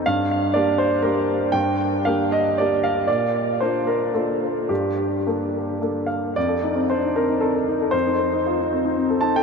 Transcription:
\new Staff \with { instrumentName = "Grand piano" } { \time 3/4 \key f \mixolydian \tempo 4 = 116 << { f''4 d''8 c''8 bes'4 | g''4 f''8 ees''8 d''8 f''8 | d''4 c''8 bes'8 a'4 | g'2~ g'8 f''8 |
d''4 c''8 bes'8 a'4 | c''2 r8 a''16 g''16 | } \\ { g,4 <bes d' g'>4 <bes d' g'>4 | g,4 <bes d' g'>4 <bes d' g'>4 | bes,4 <bes d' f'>4 <bes d' f'>4 | g,4 <bes d' a'>4 <bes d' a'>4 |
f,16 a'16 ees'16 c'16 d'16 ees'16 c'16 ees'16 c'16 a'16 ees'16 a'16 | f,16 ees'16 c'16 ees'16 f'16 ees'16 c'16 ees'16 c'16 a'16 ees'16 a'16 | } >> }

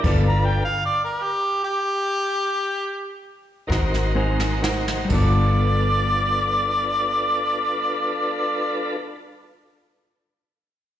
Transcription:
<<
  \new Staff \with { instrumentName = "Harmonica" } { \time 12/8 \key g \mixolydian \tempo 4. = 41 << { d''1~ d''4 r4 | d''1. | } \\ { r16 bes''16 g''16 f''16 d''16 bes'16 g'8 g'2 r2 | r1. | } >> }
  \new Staff \with { instrumentName = "Grand piano" } { \time 12/8 \key g \mixolydian <f' a' b' d''>8 r1 <ees' ges' bes' c''>8 <ees' ges' bes' c'' aes''>8 <ees' ges' bes' c'' ges''>8 | <d' f' a' b'>1. | }
  \new Staff \with { instrumentName = "Tonewheel organ" } { \time 12/8 \key g \mixolydian <d' f' a' b'>4 r2. r8 <ees' ges' bes' c''>4. | <d' f' a' b'>1. | }
  \new Staff \with { instrumentName = "Clean electric guitar" } { \time 12/8 \key g \mixolydian <g b f' a'>8 r1 <c' ges' bes'>8 <aes c' ges' bes'>8 r8 | <g b f' a'>1. | }
  \new Staff \with { instrumentName = "Fingered electric bass" } { \clef bass \time 12/8 \key g \mixolydian g,,4 r2. r8 aes,,4. | g,,1. | }
  \new DrumStaff \with { instrumentName = "Drums" } \drummode { \time 12/8 <cymc hh bd>4. r4. r4. <bd sn>16 sn8 sn16 sn16 sn16 | <cymc bd>4. r4. r4. r4. | }
>>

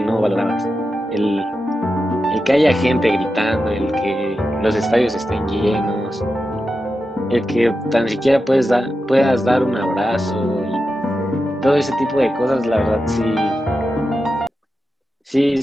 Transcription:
<<
  \new Staff \with { instrumentName = "Grand piano" } { \time 6/8 \key g \minor \tempo 4. = 68 bes'16 d'16 bes16 g''16 bes'16 d'16 g''16 bes'16 d'16 g''16 bes'16 d'16 | a'16 d'16 fis16 a''16 a'16 d'16 b'16 d'16 f16 g''16 b'16 d'16 | c''16 g'16 ees16 g''16 c''16 g'16 d''16 a'16 a,16 fis''16 d''16 a'16 | bes'16 g'16 bes,16 g''16 bes'16 g'16 c''16 a'16 a,16 fis''16 c''16 a'16 |
bes'16 g'16 d16 g''16 bes'16 g'16 g''16 bes'16 g'16 g''16 bes'16 g'16 | d''16 g'16 d16 d''16 bes''16 d''16 d''16 a'16 fis16 d''16 a''16 d''16 | d''16 bes'16 r16 d''16 g''16 d''16 bes''16 d''16 g''16 d''16 ees''16 d''16 | ees''16 bes'16 bes,16 ees''16 g''16 ees''16 f''16 bes'16 d16 f''16 bes''16 f''16 | }
  \new Staff \with { instrumentName = "Grand piano" } { \clef bass \time 6/8 \key g \minor bes,8 d'8 bes8 r4 bes8 | fis,8 d'8 r8 f,8 d'8 r8 | ees,8 c'8 r8 d,8 a8 r8 | ees,8 g8 r8 d,8 a8 r8 |
g,8 g8 d8 r8 g8 d8 | g,8 g8 d'8 fis,8 a8 d'8 | g,8 d8 d'8 r8 d'8 bes8 | ees,8 bes8 ees'8 d,8 bes8 r8 | }
>>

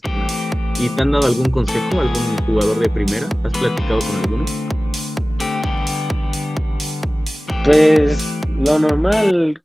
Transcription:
<<
  \new Staff \with { instrumentName = "Clean electric guitar" } { \time 4/4 \key a \minor \tempo 4 = 129 <e a c' g'>2.~ <e a c' g'>8 <e a c' a'>8 | <e gis b gis'>2.~ <e gis b gis'>8 <e gis b b'>8 | <d a c' f'>2.~ <d a c' f'>8 <d a c' g'>8 | <d g b g'>2.~ <d g b g'>8 r8 |
<e a c' g'>2.~ <e a c' g'>8 <e a c' a'>8 | }
  \new DrumStaff \with { instrumentName = "Drums" } \drummode { \time 4/4 bd8 hho8 bd8 hho8 bd8 hho8 bd8 hho8 | bd8 hho8 bd8 hho8 bd8 hho8 bd8 hho8 | bd8 hho8 bd8 hho8 bd8 hho8 bd8 hho8 | bd8 hho8 bd8 hho8 bd8 hho8 bd8 hho8 |
bd8 hho8 bd8 hho8 bd8 hho8 bd8 hho8 | }
>>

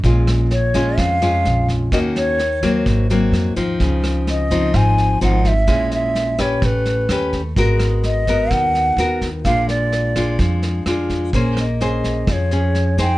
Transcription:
<<
  \new Staff \with { instrumentName = "Bansuri" } { \time 4/4 \key bes \phrygian \tempo 4 = 128 r4 des''4 f''4. r8 | ees''8 des''4. r2 | r4 ees''4 aes''4 ges''8 fes''8~ | fes''8 fes''4 des''8 b'4. r8 |
r4 ees''4 ges''4. r8 | f''8 d''4. r2 | \key bes \minor r8 ees''4. des''4. g''8 | }
  \new Staff \with { instrumentName = "Grand piano" } { \time 4/4 \key bes \phrygian r1 | r1 | r1 | r1 |
r1 | r1 | \key bes \minor r4 aes'2. | }
  \new Staff \with { instrumentName = "Nylon-string guitar" } { \time 4/4 \key bes \phrygian << { <aes des' f'>4 r8 <aes des' f'>4 <aes des' f'>4. | <bes des' ges'>4 r8 <ges bes c'>4 <ges bes c'>4 <f c' ees'>8~ | <f c' ees'>4. <f c' ees'>4. <f c' ees'>8 r8 | <aes des' fes'>4. <des' g' ces''>4. <cis' g' b'>8 r8 |
<ces' ges' bes'>4. <ces' ges' bes'>4. <ces' ges' bes'>8 r8 | <aes d' f'>4. <aes d' f'>4. <aes d' f'>4 | \key bes \minor <des' aes' c''>8 r8 <des' aes' c''>4. <des' aes'>4 <ees' aes' c''>8 | } \\ { bes,2 f,2 | ees2 aes,2 | des2 aes,2 | bes,2 a2 |
aes2 ees2 | bes,2 f2 | bes2 f2 | } >> }
  \new Staff \with { instrumentName = "Upright bass" } { \clef bass \time 4/4 \key bes \phrygian bes,,2 f,4 bes,,4 | ees,2 aes,,4 f,8 ees,8 | des,2 aes,,4 aes,,4 | bes,,2 a,,4 ees,4 |
aes,,2 ees,4 ees,4 | bes,,2 f,4 f,4 | \key bes \minor bes,,2 f,2 | }
  \new DrumStaff \with { instrumentName = "Drums" } \drummode { \time 4/4 <bd sn>8 <ss sn>8 sn8 <bd sn>8 <bd ss sn>8 sn8 sn8 <bd sn>8 | <bd ss sn>8 sn8 sn8 <bd ss sn>8 <bd sn>8 sn8 <ss sn>8 <bd sn>8 | <bd sn>8 <ss sn>8 sn8 <bd sn>8 <bd ss sn>8 sn8 sn8 <bd sn>8 | <bd ss sn>8 sn8 sn8 <bd ss sn>8 <bd sn>8 sn8 <ss sn>8 <bd sn>8 |
<bd sn>8 <ss sn>8 sn8 <bd sn>8 <bd ss sn>8 sn8 sn8 <bd sn>8 | <bd ss sn>8 sn8 sn8 <bd ss sn>8 <bd sn>8 sn8 <ss sn>8 <bd sn>8 | <bd sn>8 <ss sn>8 sn8 <bd sn>8 <bd ss sn>8 sn8 sn8 <bd sn>8 | }
>>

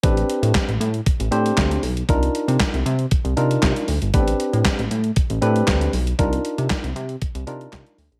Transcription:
<<
  \new Staff \with { instrumentName = "Tine electric piano" } { \time 4/4 \key c \lydian \tempo 4 = 117 <c' d' g' b'>4. r4 <c' d' g' c''>4 r8 | <d' ees' f' bes'>4. r4 <d' ees' f' bes'>4 r8 | <b c' d' g' b'>4. r4 <c' d' g' b'>4 r8 | <d' ees' f' bes'>4. r4 <d' ees' f' bes'>4 r8 | }
  \new Staff \with { instrumentName = "Analog synth bass" } { \clef bass \time 4/4 \key c \lydian a,,8 r16 a,16 r16 a,,16 a,8 r16 a,,16 a,8 d,8 b,,8 | c,8 r16 c16 r16 c,16 c8 r16 c,16 c8 c16 r16 d,16 g,,16 | a,,8 r16 a,16 r16 a,,16 a,8 r16 a,,16 a,8 d,8 b,,8 | c,8 r16 c16 r16 c,16 c8 r16 c,16 c8 c16 r16 d,16 bes,,16 | }
  \new DrumStaff \with { instrumentName = "Drums" } \drummode { \time 4/4 <hh bd>16 hh16 hh16 hh16 <hc hh bd sn>16 hh16 hh16 hh16 <hh bd>16 hh16 hh16 hh16 <hc hh bd sn>16 hh16 hho16 hh16 | <hh bd>16 hh16 hh16 hh16 <hc hh bd sn>16 hh16 hh16 hh16 <hh bd>16 hh16 hh16 hh16 <hc hh bd sn>16 hh16 hho16 hh16 | <hh bd>16 hh16 hh16 hh16 <hc hh bd sn>16 hh16 hh16 hh16 <hh bd>16 hh16 hh16 hh16 <hc hh bd sn>16 hh16 hho16 hh16 | <hh bd>16 hh16 hh16 hh16 <hc hh bd sn>16 hh16 hh16 hh16 <hh bd>16 hh16 hh16 hh16 <hc hh bd sn>16 hh16 hho16 hh16 | }
>>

